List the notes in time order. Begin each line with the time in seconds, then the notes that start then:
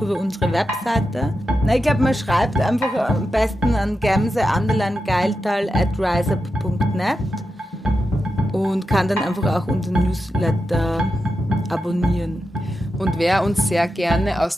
0.15 high woodblock
0.28 taiko high
0.42 taiko low-mid, taiko mid, taiko high, high woodblock
0.68 taiko rim, taiko high, high woodblock
0.81 taiko high
0.95 taiko low-mid, taiko mid, taiko high, high woodblock
1.22 taiko low-mid, taiko mid, high woodblock
1.36 taiko high
1.48 taiko, taiko high, high woodblock
1.62 taiko low-mid, taiko mid
1.89 taiko low-mid, taiko mid, taiko high, high woodblock
2.02 taiko low-mid, taiko mid, taiko high, high woodblock
2.29 taiko low-mid, taiko mid, high woodblock
2.41 taiko low-mid, taiko mid, taiko high
2.55 taiko low-mid, taiko mid, taiko high, high woodblock
2.82 taiko rim, high woodblock
2.97 taiko high
3.09 taiko low-mid, taiko mid, taiko high, high woodblock
3.35 taiko, high woodblock
3.50 taiko high
3.62 taiko, taiko low-mid, taiko mid, taiko high, high woodblock
4.03 taiko low-mid, taiko mid, taiko high, high woodblock
4.15 taiko low-mid, taiko mid, taiko high, high woodblock
4.42 taiko low-mid, taiko mid, high woodblock
4.55 taiko low-mid, taiko mid, taiko high
4.68 taiko low-mid, taiko mid, taiko high, high woodblock
4.96 taiko high, high woodblock
5.09 taiko low-mid, taiko mid, taiko high
5.23 taiko high, high woodblock
5.49 high woodblock
5.63 taiko high
5.74 taiko, taiko low-mid, taiko mid, taiko high, high woodblock
6.14 taiko low-mid, taiko mid, taiko high, high woodblock
6.26 taiko low-mid, taiko mid, taiko high, high woodblock
6.54 taiko low-mid, taiko mid, high woodblock
6.67 taiko low-mid, taiko mid, taiko high
6.80 taiko low-mid, taiko mid, taiko high, high woodblock
7.07 taiko high, high woodblock
7.19 taiko low-mid, taiko mid, taiko high
7.33 taiko high, high woodblock
7.59 high woodblock
7.73 taiko high
7.85 taiko, taiko low-mid, taiko mid, taiko high, high woodblock
7.98 taiko low-mid, taiko mid
8.12 taiko low-mid, taiko mid
8.25 taiko high, high woodblock
8.38 taiko low-mid, taiko mid, taiko high, high woodblock
8.65 high woodblock
8.79 taiko high
8.91 taiko low-mid, taiko mid, taiko high, high woodblock
9.16 taiko rim, taiko high, high woodblock
9.31 taiko high
9.43 taiko low-mid, taiko mid, taiko high, high woodblock
9.69 taiko low-mid, taiko mid, high woodblock
9.82 taiko high
9.95 taiko, taiko low-mid, taiko mid, taiko high, high woodblock
10.34 taiko low-mid, taiko mid, taiko high, high woodblock
10.47 taiko low-mid, taiko mid, taiko high, high woodblock
10.73 taiko, taiko low-mid, taiko mid, high woodblock
10.86 taiko high
10.98 taiko low-mid, taiko mid, taiko high, high woodblock
11.13 taiko low-mid, taiko mid
11.25 taiko low-mid, taiko mid, taiko high, high woodblock
11.38 taiko low-mid, taiko mid, taiko high
11.51 taiko low-mid, taiko mid, taiko high, high woodblock
11.77 high woodblock
11.89 taiko high
12.03 taiko, taiko low-mid, taiko mid, taiko high, high woodblock
12.29 taiko high
12.42 taiko high
12.55 taiko low-mid, taiko mid, taiko high, high woodblock
12.68 taiko low-mid, taiko mid
12.81 taiko low-mid, taiko mid, taiko high
12.93 taiko low-mid, taiko mid, taiko high
13.06 taiko low-mid, taiko mid, taiko high, high woodblock
13.32 taiko low-mid, taiko mid, taiko high
13.45 taiko low-mid, taiko mid, taiko high
13.58 taiko low-mid, taiko mid, taiko high, high woodblock
13.84 taiko high
13.97 taiko high
14.10 taiko, taiko low-mid, taiko mid, taiko high, high woodblock
14.37 taiko high